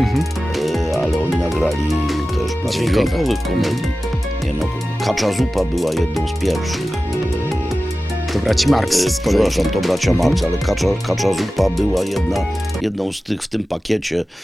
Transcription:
Already playing: 808-style bass D#2, string section D#3 F#3 D#4 A#4, nylon-string guitar G#4, flute F#5
0.16 flute G#5, closed hi-hat
0.21 closed hi-hat
0.26 closed hi-hat
0.31 closed hi-hat
0.35 analog polysynth D#2 A#2 F#3, nylon-string guitar A#4, flute A#5, closed hi-hat
0.55 808-style bass D#3, nylon-string guitar F#4, snare, clap, closed hi-hat
0.62 closed hi-hat
0.68 closed hi-hat
0.74 808-style bass D#2, nylon-string guitar G#4, kick, closed hi-hat
0.93 808-style bass D#3, nylon-string guitar F#4, closed hi-hat
1.03 808-style bass D#2, kick
1.13 nylon-string guitar A#4, closed hi-hat
1.23 808-style bass D#3
1.32 808-style bass D#2, nylon-string guitar G#4, kick, closed hi-hat
1.51 808-style bass D#2, nylon-string guitar F#4, flute C6, kick, closed hi-hat
1.71 flute A#5, closed hi-hat
1.90 nylon-string guitar F4, flute C#6, closed hi-hat
2.10 cross-stick, snare, clap, closed hi-hat
2.20 cross-stick
2.29 808-style bass D#2, nylon-string guitar F#4, kick, closed hi-hat
2.48 nylon-string guitar A#4, closed hi-hat
2.58 808-style bass F#2
2.68 open hi-hat
2.87 808-style bass A#1, string section A#3 C#4 F4, nylon-string guitar C#5, kick, closed hi-hat
3.06 808-style bass A#1, nylon-string guitar C5, flute F#5, kick, closed hi-hat
3.26 flute G#5, closed hi-hat
3.31 closed hi-hat
3.36 closed hi-hat
3.40 closed hi-hat
3.45 analog polysynth C#2 A#2 F3, nylon-string guitar C#5, flute A#5, closed hi-hat
3.64 nylon-string guitar A#4, snare, clap, closed hi-hat
3.71 closed hi-hat
3.78 closed hi-hat
3.83 808-style bass A#1, nylon-string guitar C5, kick, closed hi-hat
4.03 nylon-string guitar A#4, closed hi-hat
4.13 808-style bass A#1, kick
4.23 nylon-string guitar C#5, closed hi-hat
4.42 808-style bass A#1, nylon-string guitar C5, kick, closed hi-hat
4.61 808-style bass A#2, nylon-string guitar A#4, flute C6, kick, closed hi-hat
4.81 flute A#5, closed hi-hat
4.99 nylon-string guitar G#4, flute F5, closed hi-hat
5.19 snare, clap, closed hi-hat
5.29 cross-stick
5.39 808-style bass A#1, nylon-string guitar A#4, kick, closed hi-hat
5.58 closed hi-hat
5.78 closed hi-hat, open hi-hat
5.82 closed hi-hat
5.87 closed hi-hat
5.92 closed hi-hat
5.97 808-style bass D#2, string section D#3 F#3 D#4 A#4, nylon-string guitar A#4, kick, closed hi-hat
6.16 808-style bass D#2, nylon-string guitar G#4, kick, closed hi-hat
6.36 closed hi-hat
6.41 closed hi-hat
6.45 closed hi-hat
6.50 closed hi-hat
6.55 analog polysynth D#2 A#2 F#3, nylon-string guitar A#4, closed hi-hat
6.74 808-style bass D#3, nylon-string guitar F#4, snare, clap, closed hi-hat
6.81 closed hi-hat
6.87 closed hi-hat
6.93 808-style bass D#2, nylon-string guitar G#4, kick, closed hi-hat
7.13 808-style bass D#3, nylon-string guitar F#4, closed hi-hat
7.23 808-style bass D#2, kick
7.33 nylon-string guitar A#4, closed hi-hat
7.42 808-style bass D#3
7.51 808-style bass D#2, nylon-string guitar G#4, kick, closed hi-hat
7.71 808-style bass D#2, nylon-string guitar F#4, kick, closed hi-hat
7.91 closed hi-hat
8.10 nylon-string guitar F4, closed hi-hat
8.29 cross-stick, snare, clap, closed hi-hat
8.39 cross-stick
8.48 808-style bass D#2, nylon-string guitar F#4, kick, closed hi-hat
8.68 nylon-string guitar A#4, closed hi-hat
8.78 808-style bass F#2
8.88 open hi-hat
9.07 808-style bass A#1, string section A#3 C#4 F4, nylon-string guitar C#5, kick, closed hi-hat
9.25 808-style bass A#1, nylon-string guitar C5, kick, closed hi-hat
9.45 closed hi-hat
9.50 closed hi-hat
9.55 closed hi-hat
9.60 closed hi-hat
9.64 analog polysynth C#2 A#2 F3, nylon-string guitar C#5, closed hi-hat
9.84 nylon-string guitar A#4, snare, clap, closed hi-hat
9.90 closed hi-hat
9.97 closed hi-hat
10.03 808-style bass A#1, nylon-string guitar C5, kick, closed hi-hat
10.22 nylon-string guitar A#4, closed hi-hat
10.32 808-style bass A#1, kick
10.42 nylon-string guitar C#5, closed hi-hat
10.61 808-style bass A#1, nylon-string guitar C5, kick, closed hi-hat
10.81 808-style bass A#2, nylon-string guitar A#4, kick, closed hi-hat
11.00 closed hi-hat
11.19 nylon-string guitar G#4, closed hi-hat
11.39 snare, clap, closed hi-hat
11.49 cross-stick
11.58 808-style bass A#1, nylon-string guitar A#4, kick, closed hi-hat
11.77 closed hi-hat
11.97 closed hi-hat, open hi-hat
12.02 closed hi-hat
12.07 closed hi-hat
12.11 closed hi-hat
12.16 808-style bass D#2, string section D#3 F#3 D#4 A#4, nylon-string guitar A#4, kick, closed hi-hat
12.35 808-style bass D#2, nylon-string guitar G#4, flute F#5, kick, closed hi-hat
12.55 flute G#5, closed hi-hat
12.60 closed hi-hat
12.65 closed hi-hat
12.69 closed hi-hat
12.74 analog polysynth D#2 A#2 F#3, nylon-string guitar A#4, flute A#5, closed hi-hat

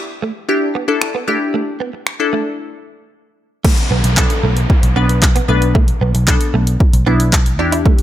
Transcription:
0.22 clean electric guitar A3
0.49 synth pluck D4 E4 G4
0.75 clean electric guitar B3
0.88 synth pluck D4 E4 A4
1.01 finger snap, muted clean electric guitar stroke
1.15 clean electric guitar B3
1.28 clean electric guitar A3, synth pluck D4 E4 G4
1.54 clean electric guitar A3
1.80 clean electric guitar B3
1.93 muted clean electric guitar stroke
2.07 finger snap
2.20 synth pluck D4 E4 A4
2.33 clean electric guitar A3
3.65 clean electric guitar A3, kick, crash, downlifter
3.77 closed hi-hat
3.91 picked electric bass B1, clean electric guitar B3
4.04 picked electric bass B1, muted clean electric guitar stroke, closed hi-hat
4.17 synth pluck B3 D4 A4, kick, clap
4.30 closed hi-hat
4.43 picked electric bass B1, clean electric guitar A3
4.57 closed hi-hat
4.70 kick
4.83 picked electric bass B1, closed hi-hat
4.96 picked electric bass B1, synth pluck B3 D4 B4, clean electric guitar B3
5.09 closed hi-hat
5.22 muted clean electric guitar stroke, kick, clap
5.36 clean electric guitar B3, closed hi-hat
5.48 picked electric bass B1, clean electric guitar A3, synth pluck B3 D4 B4
5.62 closed hi-hat
5.75 clean electric guitar A3, kick
5.88 closed hi-hat
6.01 picked electric bass B1, clean electric guitar B3
6.14 picked electric bass B1, muted clean electric guitar stroke, closed hi-hat
6.27 synth pluck B3 D4 A4, kick, clap
6.41 closed hi-hat
6.54 picked electric bass B1, clean electric guitar A3
6.67 closed hi-hat
6.80 kick
6.93 picked electric bass B1, closed hi-hat
7.06 picked electric bass B1, synth pluck B3 D4 E4, clean electric guitar B3
7.20 closed hi-hat
7.33 muted clean electric guitar stroke, kick, clap
7.46 closed hi-hat
7.59 picked electric bass E2, synth pluck D4 E4 G4, clean electric guitar D4
7.72 clean electric guitar E4, closed hi-hat
7.86 clean electric guitar A3, kick
7.99 closed hi-hat

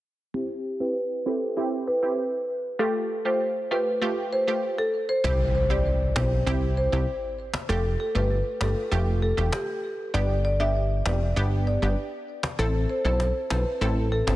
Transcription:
0.34 synth pluck C4 E4 G4, marimba G4
0.80 synth pluck C4 E4 G4, marimba B4
1.26 synth pluck C4 E4 G4, marimba A4
1.57 synth pluck C4 E4 G4
1.87 marimba B4
2.03 synth pluck C4 E4 G4
2.79 synth pluck A3 F4 G4, marimba A4
3.25 synth pluck A3 F4 G4, marimba C5
3.71 synth pluck A3 F4 G4, marimba B4
4.02 synth pluck A3 F4 G4
4.33 marimba C5
4.48 synth pluck A3 F4 G4
4.78 marimba A4
5.09 marimba C5
5.24 analog synth bass C2, synth pluck C4 E4 G4, marimba C5, impact
5.55 marimba C5
5.70 synth pluck C4 E4 G4, marimba D5
6.16 analog synth bass B1, synth pluck C4 E4 G4, marimba C5, cajon slap
6.47 analog synth bass C2, synth pluck C4 E4 G4
6.77 marimba C5
6.92 analog synth bass C2, synth pluck C4 E4 G4
7.54 cajon slap
7.69 analog synth bass F1, synth pluck A3 F4 G4, marimba A4
8.00 marimba A4
8.15 analog synth bass G1, synth pluck A3 F4 G4, marimba B4
8.61 analog synth bass G1, synth pluck A3 F4 G4, marimba A4, cajon slap
8.91 analog synth bass F1, synth pluck A3 F4 G4
9.22 marimba A4
9.37 analog synth bass E1, synth pluck A3 F4 G4
9.53 marimba G4, cajon slap
10.14 analog synth bass G1, synth pluck B3 D4 G4, marimba D5
10.45 marimba D5
10.60 synth pluck B3 D4 G4, marimba E5
11.06 analog synth bass F1, synth pluck B3 D4 G4, marimba D5, cajon slap
11.36 analog synth bass G1, synth pluck B3 D4 G4
11.67 marimba D5
11.82 analog synth bass G1, synth pluck B3 D4 G4
12.43 cajon slap
12.59 analog synth bass A1, synth pluck C4 E4 A4, marimba A4
12.90 marimba C5
13.05 analog synth bass B1, synth pluck C4 E4 A4, marimba C5
13.20 cajon slap
13.50 analog synth bass B1, synth pluck C4 E4 A4, marimba B4, cajon slap
13.81 analog synth bass A1, synth pluck C4 E4 A4
14.12 marimba A4
14.27 analog synth bass G1, synth pluck C4 E4 A4, cajon slap

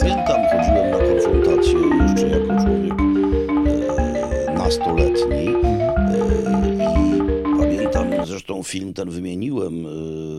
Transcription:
Already playing: balafon C5 D5
0.01 balafon A#3, calabash thump
0.10 balafon G5, calabash click
0.18 balafon F5
0.26 balafon E5, calabash click
0.34 balafon F5
0.43 balafon E5, calabash click
0.51 balafon A#3 D5
0.59 balafon F5, calabash click
0.68 balafon E5, calabash thump, calabash click
0.76 balafon D5
0.84 balafon C5
0.93 balafon A#4, calabash click
1.00 balafon F4 C5, calabash thump
1.09 balafon A#4
1.18 balafon A4
1.25 balafon G4, calabash click
1.33 balafon F4, calabash thump
1.42 balafon G4
1.50 balafon F4, calabash click
1.58 balafon G4, calabash click
1.66 balafon F4, calabash thump
1.75 balafon E4
1.83 balafon D4
1.92 balafon C4, calabash click
2.00 balafon G3, calabash thump
2.09 calabash click
2.16 balafon A#4
2.33 balafon A4, calabash thump
2.41 calabash click
2.50 balafon G3
2.58 calabash click
2.66 balafon G4, calabash thump, calabash click
2.91 calabash click
2.99 balafon D4, calabash thump
3.16 balafon G4
3.24 calabash click
3.32 balafon A#4, calabash thump
3.49 balafon D4, calabash click
3.57 calabash click
3.65 balafon D5, calabash thump
3.81 balafon C5
3.89 calabash click
3.98 balafon A#3, calabash thump
4.15 balafon D5
4.23 calabash click
4.31 balafon C5, calabash thump
4.48 balafon A#3, calabash click
4.56 calabash click
4.64 balafon A#4, calabash thump
4.81 balafon G5, calabash click
4.89 calabash click
4.97 balafon F4, calabash thump
5.06 calabash click
5.14 balafon A#4, calabash click
5.22 calabash click
5.30 balafon D5, calabash thump
5.47 balafon F4, calabash click
5.55 calabash click
5.63 balafon F5, calabash thump, calabash click
5.80 balafon E5
5.89 calabash click
5.96 balafon G3, calabash thump
6.05 calabash click
6.13 balafon A#4
6.21 calabash click
6.29 balafon A4, calabash thump
6.37 calabash click
6.46 balafon G3
6.54 calabash click
6.62 balafon G4, calabash thump, calabash click
6.79 balafon E5
6.86 calabash click
6.95 balafon D4, calabash thump
7.12 balafon G4
7.20 calabash click
7.28 balafon A#4, calabash thump
7.45 balafon D4, calabash click
7.53 calabash click
7.61 balafon D5, calabash thump
7.79 balafon C5
7.86 calabash click
7.94 balafon A#3, calabash thump
8.02 calabash click
8.12 balafon D5
8.19 calabash click

